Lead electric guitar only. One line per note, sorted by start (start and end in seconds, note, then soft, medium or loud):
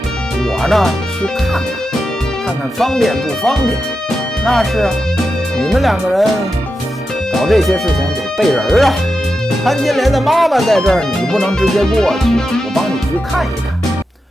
0.06 0.31 A#4 medium
0.34 0.59 G4 medium
0.60 0.75 A#4 medium
0.75 0.99 G4 medium
1.02 1.27 A#4 medium
1.28 1.93 C5 medium
1.97 2.47 G4 medium
2.78 3.29 C5 medium
3.32 4.09 D#5 medium
4.14 4.64 D#5 medium
4.68 5.71 C5 medium
7.10 7.61 C5 medium
7.64 8.41 D#5 medium
8.45 8.96 D#5 medium
8.98 10.02 C5 loud
10.62 10.75 A#5 medium
10.75 10.87 C6 medium
10.88 11.03 F5 medium
11.03 11.14 D#5 medium
11.16 11.28 F5 medium
11.30 11.44 C5 medium
11.44 11.57 A#4 medium
11.57 11.69 C5 loud
11.71 11.82 F4 medium
11.84 11.97 D#4 medium
11.97 12.09 F4 loud
12.10 12.23 C4 medium
12.23 12.38 A#3 medium
12.38 12.49 C4 medium
12.51 13.02 C4 medium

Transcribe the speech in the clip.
我呢去看看，看看方便不方便。那是啊，你们两个人搞这些事情得备人儿啊。潘金莲的妈妈在这儿，你不能直接过去啊。我帮你去看一看。